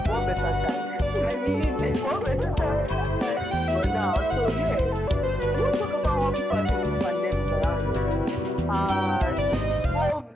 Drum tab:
HH |xxxx--xxx-xx-xxx|x-xx--oxxxxx--xx|xxxx--xxx-xx-xxx|xxxx--xxxxxx-xxx|
SD |----o-o-----oo--|----o--o----oo--|----o--o----o---|----oo-o----oo--|
BD |o-----o---o-----|o-------o-o---o-|o-----o---o-----|o---------o---o-|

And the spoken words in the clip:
what better time? I mean, what better time? But now, so yeah, we'll talk about how people are taking the pandemic around here. And for